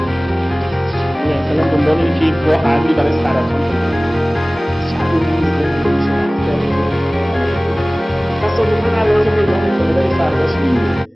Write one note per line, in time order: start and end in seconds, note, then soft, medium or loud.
0.00 2.60 C4 medium
0.00 2.60 F4 medium
0.00 2.61 G4 medium
0.07 0.25 F1 loud
0.07 0.40 F3 medium
0.07 0.40 G3 medium
0.07 0.39 C4 medium
0.07 0.29 G4 medium
0.07 0.38 G4 medium
0.07 0.28 A#4 medium
0.29 0.47 F2 loud
0.29 0.51 G4 medium
0.29 0.50 A#4 medium
0.39 0.62 G3 soft
0.39 0.60 C4 medium
0.39 0.59 G4 medium
0.50 0.68 F1 medium
0.50 0.72 F4 medium
0.50 0.72 G#4 medium
0.60 0.92 G3 soft
0.60 0.93 C4 medium
0.60 0.93 G4 medium
0.72 0.90 F1 loud
0.72 0.94 G4 medium
0.72 0.93 A#4 medium
0.93 1.11 F1 loud
0.93 1.25 F3 medium
0.93 1.26 G3 medium
0.93 1.25 C4 loud
0.93 1.15 F4 medium
0.93 1.23 G4 medium
0.93 1.14 G#4 loud
1.15 1.55 D#4 medium
1.15 1.55 G4 medium
1.24 1.34 F1 loud
1.24 1.46 G3 soft
1.24 1.46 C4 medium
1.24 1.45 G4 medium
1.36 1.53 F1 loud
1.46 1.77 F3 medium
1.46 1.78 G3 medium
1.46 1.79 C4 medium
1.46 1.79 G4 medium
1.57 1.75 F1 medium
1.57 1.79 C#4 medium
1.57 1.79 F4 medium
1.78 1.96 F1 loud
1.78 2.11 F3 medium
1.78 2.11 G3 medium
1.78 2.00 C4 medium
1.78 2.10 C4 medium
1.78 2.00 G4 medium
1.78 2.09 G4 medium
2.00 2.17 F2 loud
2.00 2.22 C#4 medium
2.00 2.20 F4 medium
2.10 2.33 G3 soft
2.10 2.32 C4 medium
2.10 2.31 G4 medium
2.21 2.39 F1 medium
2.21 2.43 C4 medium
2.21 2.43 F4 medium
2.32 2.64 G3 soft
2.32 2.65 C4 medium
2.32 2.64 G4 medium
2.43 2.60 F1 loud
2.43 2.65 D#4 medium
2.43 2.64 G4 medium
2.64 2.82 F1 loud
2.64 2.96 F3 medium
2.64 5.80 A#3 medium
2.64 2.97 A#3 medium
2.64 5.81 D#4 medium
2.64 2.96 D#4 medium
2.64 5.81 F4 medium
2.64 2.86 F4 medium
2.64 2.95 F4 loud
2.64 2.85 G#4 medium
2.64 5.81 A#4 medium
2.64 5.81 D#5 medium
2.64 5.81 F5 medium
2.64 5.81 D#6 medium
2.85 3.26 G4 medium
2.85 3.26 A#4 medium
2.96 3.05 F1 medium
2.96 3.18 A#3 soft
2.96 3.17 D#4 medium
2.96 3.16 F4 medium
3.07 3.25 F1 loud
3.17 3.48 F3 medium
3.17 3.49 A#3 medium
3.17 3.50 D#4 medium
3.17 3.50 F4 medium
3.28 3.46 F1 medium
3.28 3.50 G#4 medium
3.28 3.49 C5 medium
3.49 3.67 F1 loud
3.49 3.82 F3 medium
3.49 3.82 A#3 medium
3.49 3.82 D#4 medium
3.49 3.71 F4 medium
3.49 3.80 F4 medium
3.49 3.69 A#4 medium
3.70 3.89 F2 loud
3.70 3.92 G4 medium
3.70 3.92 A#4 medium
3.81 4.04 A#3 medium
3.81 4.03 D#4 soft
3.81 4.01 F4 medium
3.92 4.10 F1 loud
3.92 4.14 F4 medium
3.92 4.14 G#4 medium
4.02 4.34 A#3 soft
4.02 4.34 D#4 medium
4.02 4.35 F4 medium
4.14 4.32 F1 loud
4.14 4.35 G4 medium
4.14 4.35 A#4 medium
4.34 4.53 F1 loud
4.34 4.67 F3 medium
4.34 4.67 A#3 medium
4.34 4.67 D#4 medium
4.34 4.57 F4 medium
4.34 4.65 F4 loud
4.34 4.57 G#4 loud
4.57 4.97 G4 medium
4.57 4.97 A#4 medium
4.67 4.76 F1 medium
4.67 4.88 A#3 medium
4.67 4.88 D#4 medium
4.67 4.87 F4 medium
4.79 4.96 F1 loud
4.88 5.19 F3 medium
4.88 5.20 A#3 medium
4.88 5.21 D#4 medium
4.88 5.20 F4 medium
4.99 5.17 F1 loud
4.99 5.21 G#4 medium
4.99 5.20 C5 medium
5.20 5.39 F1 loud
5.20 5.53 F3 medium
5.20 5.53 A#3 medium
5.20 5.52 D#4 medium
5.20 5.43 F4 medium
5.20 5.51 F4 medium
5.20 5.41 A#4 medium
5.42 5.60 F2 loud
5.42 5.63 G4 medium
5.42 5.64 A#4 medium
5.52 5.75 A#3 soft
5.52 5.74 D#4 soft
5.52 5.72 F4 medium
5.63 5.81 F1 medium
5.63 5.85 F4 medium
5.63 5.84 G#4 medium
5.73 5.84 A#3 medium
5.73 5.85 D#4 medium
5.73 5.84 F4 medium
5.84 6.20 F1 loud
5.84 6.61 F3 loud
5.84 9.22 G#3 medium
5.84 6.39 G#3 medium
5.84 11.06 G#3 medium
5.84 9.22 C#4 medium
5.84 6.38 C#4 loud
5.84 9.22 F4 medium
5.84 6.37 F4 medium
5.84 6.06 F4 medium
5.84 9.22 G#4 medium
5.84 6.05 G#4 medium
5.84 9.44 C#5 medium
5.84 11.06 F5 medium
5.84 9.43 C#6 medium
6.07 6.28 F4 medium
6.07 6.28 G#4 loud
6.28 6.68 G4 medium
6.28 6.68 A#4 medium
6.37 6.47 F1 loud
6.37 6.59 G#3 medium
6.37 6.59 C#4 medium
6.37 6.58 F4 medium
6.49 6.67 F1 loud
6.59 6.90 F3 medium
6.59 6.91 G#3 medium
6.59 6.92 C#4 medium
6.59 6.91 F4 medium
6.70 6.88 F1 loud
6.70 6.92 G#4 medium
6.70 6.91 C5 medium
6.91 7.09 F1 loud
6.91 7.23 F3 medium
6.91 7.24 G#3 medium
6.91 7.23 C#4 medium
6.91 7.13 F4 medium
6.91 7.22 F4 medium
6.91 7.12 A#4 medium
7.13 7.30 F2 loud
7.13 7.34 G4 medium
7.13 7.34 A#4 medium
7.23 7.46 G#3 soft
7.23 7.44 C#4 medium
7.23 7.43 F4 medium
7.34 7.52 F1 loud
7.34 7.56 F4 medium
7.34 7.56 G#4 medium
7.44 7.76 G#3 soft
7.44 7.77 C#4 medium
7.44 7.76 F4 medium
7.56 7.73 F1 loud
7.56 7.76 G4 medium
7.56 7.77 A#4 medium
7.76 7.95 F1 loud
7.76 8.09 F3 medium
7.76 8.09 G#3 medium
7.76 8.08 C#4 medium
7.76 7.99 F4 medium
7.76 8.07 F4 loud
7.76 7.98 G#4 loud
7.98 8.39 G4 medium
7.98 8.38 A#4 medium
8.08 8.18 F1 loud
8.08 8.30 G#3 soft
8.08 8.29 C#4 medium
8.08 8.28 F4 medium
8.20 8.37 F1 loud
8.30 8.60 F3 medium
8.30 8.61 G#3 medium
8.30 8.62 C#4 medium
8.30 8.62 F4 medium
8.41 8.58 F1 loud
8.41 8.63 G#4 medium
8.41 8.62 C5 medium
8.61 8.80 F1 loud
8.61 8.94 F3 medium
8.61 8.94 G#3 medium
8.61 8.93 C#4 medium
8.61 8.84 F4 medium
8.61 8.92 F4 medium
8.61 8.83 A#4 medium
8.84 9.01 F2 medium
8.84 9.04 G4 medium
8.84 9.05 A#4 medium
8.93 9.16 G#3 soft
8.93 9.15 C#4 medium
8.93 9.13 F4 medium
9.05 9.22 F1 medium
9.05 9.26 F4 medium
9.05 9.25 G#4 medium
9.15 9.46 G#3 soft
9.15 9.48 C#4 soft
9.15 9.47 F4 medium
9.26 9.44 F1 loud
9.26 9.47 F4 medium
9.26 9.46 G#4 medium
9.47 9.65 F1 loud
9.47 9.79 F3 medium
9.47 11.06 G#3 medium
9.47 9.79 G#3 medium
9.47 11.06 C4 medium
9.47 9.79 C4 loud
9.47 11.06 F4 medium
9.47 9.69 F4 medium
9.47 11.06 G4 medium
9.47 9.77 G4 medium
9.47 9.69 G#4 medium
9.47 11.06 G5 medium
9.47 11.06 C6 medium
9.69 10.09 G4 medium
9.69 10.09 A#4 medium
9.78 9.88 F1 medium
9.78 10.00 G#3 soft
9.78 10.00 C4 medium
9.78 9.99 G4 medium
9.90 10.07 F1 loud
10.00 10.31 F3 medium
10.00 10.32 G#3 medium
10.00 10.33 C4 medium
10.00 10.32 G4 medium
10.11 10.29 F1 loud
10.11 10.33 G#4 medium
10.11 10.32 C5 medium
10.32 10.50 F1 loud
10.32 10.64 F3 medium
10.32 10.65 G#3 medium
10.32 10.64 C4 medium
10.32 10.53 G4 medium
10.32 10.62 G4 medium
10.32 10.53 A#4 medium
10.54 10.71 F2 loud
10.54 10.75 G4 medium
10.54 10.75 A#4 medium
10.64 10.86 G#3 medium
10.64 10.85 C4 medium
10.64 10.84 G4 medium
10.75 10.93 F1 medium
10.75 10.97 F4 medium
10.75 10.96 G#4 medium
10.85 11.06 G#3 medium
10.85 11.06 C4 medium
10.85 11.06 G4 medium
10.96 11.06 F1 loud
10.96 11.06 G4 medium
10.96 11.06 A#4 medium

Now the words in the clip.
مثلا دنبال اینه که راه حلی برای سرطان پیدا کنه. شب و روز زندگیشو وقت کرده که این علاج پیدا کنه. تصادفا علاج پیدا می‌کنه ولی فرداش میمیره.